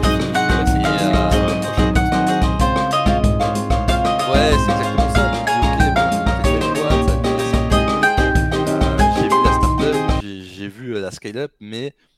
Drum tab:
HH |x-xxxxx-xxx-xxxx|x-xxxxxxxxx-x-x-|x-xxxxx-xxx-xxxx|x-xxxxxxxxx-x-x-|
SD |-r-r-r-r-r-r-r-r|-r-r-r-r-r-r-r-r|-r-r-r-r-r-r-r-r|-r-r-r-r-r-r-r-r|
BD |o--oo--oo--oo--o|o--oo--oo--oo--o|o--oo--oo--oo--o|o--oo--oo--oo--o|